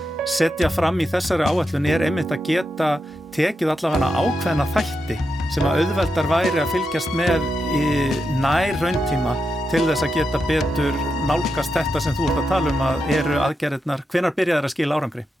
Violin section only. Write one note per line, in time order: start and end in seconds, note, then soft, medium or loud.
3.89 3.95 A#5 medium
3.95 4.78 G#5 medium
4.77 5.16 F#5 medium
5.19 5.61 A#5 medium
5.61 6.03 G#5 medium
6.03 6.44 A#5 medium
6.44 6.86 B5 medium
6.87 7.28 C#6 loud
7.30 8.08 B5 loud
8.12 8.53 A#5 medium
8.53 8.94 G#5 medium
8.94 9.36 F#5 loud
9.35 9.77 A#5 medium
9.78 10.57 B5 loud
10.60 13.04 A#5 loud
13.04 13.11 G5 medium
13.12 13.49 G#5 medium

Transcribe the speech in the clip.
setja fram í þessari áallun er einmitt að geta tekið allavega ákveðna þætti sem að auðveldar væri að fylgjast með í nær rauntíma til þess að geta betur nálgast þetta sem þú ert að tala um að eru aðgerðirnar, hvenar byrjaður að skila árangri?